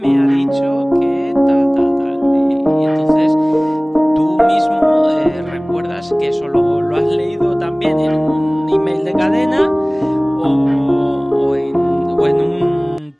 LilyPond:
<<
  \new Staff \with { instrumentName = "Upright piano" } { \time 6/8 \key ees \mixolydian \tempo 4. = 46 des8 des'8 f'8 des'8 f'8 des'8 | ees8 ees'8 bes'8 ees'8 <bes' f''>8 <ees' ees''>8 | f8 f'8 aes'8 f'8 aes'8 f'8 | ees8 ees'8 g'8 ees'8 g'8 ees'8 |
des8 f'8 aes'8 f'8 aes'8 f'8 | }
  \new Staff \with { instrumentName = "Fingered electric bass" } { \clef bass \time 6/8 \key ees \mixolydian r2. | r2. | f,,4. aes,,4 des,8 | ees,4. g,4 c,8 |
des,4. f,4 des,8 | }
>>